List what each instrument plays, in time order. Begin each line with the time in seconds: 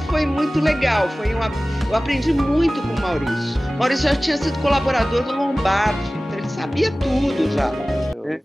Already playing: tine electric piano D#3 A#3 C#4 F#4, string section D#3 C#4 F#4, violin section F#4 F#5
0.09 fingered electric bass D#2, clean electric guitar A#3 C#4 F#4 A#4, grand piano C#6, kick, closed hi-hat
0.23 muted clean electric guitar stroke
0.37 clean electric guitar A#3 C#4 F#4 C#5, grand piano D#6, open hi-hat
0.52 fingered electric bass D#3, clean electric guitar A#3 C#4 F#4 C#5
0.66 grand piano F6, kick, snare, clap, closed hi-hat
0.79 fingered electric bass D#2, clean electric guitar A#3 C#4 F#4 A#4
0.94 fingered electric bass D#3, clean electric guitar A#3 C#4 F#4 A#4, grand piano F#6, open hi-hat
1.08 muted clean electric guitar stroke
1.22 fingered electric bass C#2, string section C#3 B3 F#4, tine electric piano F#3 B3 C#4 G#4, violin section A#4 A#5, muted clean electric guitar stroke, kick, closed hi-hat
1.36 clean electric guitar F#3 B3 C#4 G#4
1.51 fingered electric bass C#2, clean electric guitar F#3 B3 C#4 A#4, open hi-hat
1.66 muted clean electric guitar stroke
1.82 fingered electric bass B1, muted clean electric guitar stroke, kick, snare, clap, closed hi-hat
1.95 clean electric guitar F#3 B3 C#4 G#4
2.10 fingered electric bass A1, muted clean electric guitar stroke, open hi-hat
2.24 muted clean electric guitar stroke
2.37 fingered electric bass A#1, clean electric guitar F3 A#3 D4 G#4, tine electric piano F3 A#3 D4 F#4, string section G#3 A#3 D4, violin section G#4 G#5, grand piano D6, kick, closed hi-hat
2.48 tine electric piano G#4, muted clean electric guitar stroke
2.67 clean electric guitar F3 A#3 D4 A#4, grand piano D#6, open hi-hat
2.82 fingered electric bass A#2, clean electric guitar F3 A#3 D4 A#4
2.98 grand piano F6, kick, snare, clap, closed hi-hat
3.11 fingered electric bass A#1, clean electric guitar F3 A#3 D4 G#4
3.26 fingered electric bass A#2, clean electric guitar F3 A#3 D4 G#4, grand piano F#6, open hi-hat
3.41 muted clean electric guitar stroke
3.55 fingered electric bass C#2, string section C#3 B3 F#4, tine electric piano F3 B3 C#4 G#4, violin section F#4 F#5, muted clean electric guitar stroke, kick, closed hi-hat
3.61 tine electric piano F#3
3.69 fingered electric bass C#3, clean electric guitar F#3 B3 C#4 G#4
3.84 clean electric guitar F#3 B3 C#4 A#4, open hi-hat
3.99 fingered electric bass C#2, muted clean electric guitar stroke
4.13 muted clean electric guitar stroke, kick, snare, clap, closed hi-hat
4.28 muted clean electric guitar stroke
4.40 fingered electric bass D#2, string section D#3 C#4, tine electric piano F#3 C#4 D#4 A#4, clean electric guitar A#3 C#4 F#4 A#4, violin section A#4 A#5, open hi-hat
4.56 muted clean electric guitar stroke
4.69 fingered electric bass D#2, tine electric piano F#3 C#4 D#4 A#4, clean electric guitar A#3 C#4 F#4 A#4, violin section A#4 A#5, grand piano C#6, kick, snare, crash
4.98 fingered electric bass D#2, tine electric piano F#3 C#4 D#4 A#4, clean electric guitar A#3 C#4 F#4 C#5, violin section A#4 A#5, grand piano D#6, kick, snare
5.30 grand piano D#6
5.55 fingered electric bass D#2, tine electric piano F#3 C#4 D#4 A#4, clean electric guitar A#3 C#4 F#4 A#4, violin section A#4 A#5, grand piano C#6, kick, snare
5.85 fingered electric bass A#1, tine electric piano G#3 C#4 F4 A#4, clean electric guitar G#3 C#4 F4 A#4, string section G#3 A#3, violin section F4 F5, kick, snare, crash
6.15 high tom
6.29 high tom
6.44 mid tom
6.73 floor tom
6.87 floor tom
7.01 fingered electric bass G#1, clean electric guitar F#3 C#4 D#4 G#4, string section F#3 G#3 C#4, tine electric piano G#3 C#4 D#4 F#4 C#5, grand piano C#5, kick, crash
7.16 muted clean electric guitar stroke, closed hi-hat
7.29 clean electric guitar F#3 C#4 D#4 A#4, tine electric piano G#3 C#4 D#4 F#4 C5, open hi-hat
7.37 tine electric piano C#5
7.44 fingered electric bass G#2, clean electric guitar F#3 C#4 D#4 A#4, closed hi-hat
7.59 grand piano D#5, kick, snare, clap, closed hi-hat
7.73 clean electric guitar F#3 C#4 D#4 G#4, closed hi-hat
7.80 grand piano F5
7.87 fingered electric bass C#2, clean electric guitar F#3 C#4 D#4 G#4, grand piano D#5, open hi-hat
8.02 closed hi-hat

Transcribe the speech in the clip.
foi muito legal. Foi uma, eu aprendi muito com o Maurício. O Maurício já tinha sido colaborador do Lombardi, então ele sabia Meu tudo Deus, já. Né?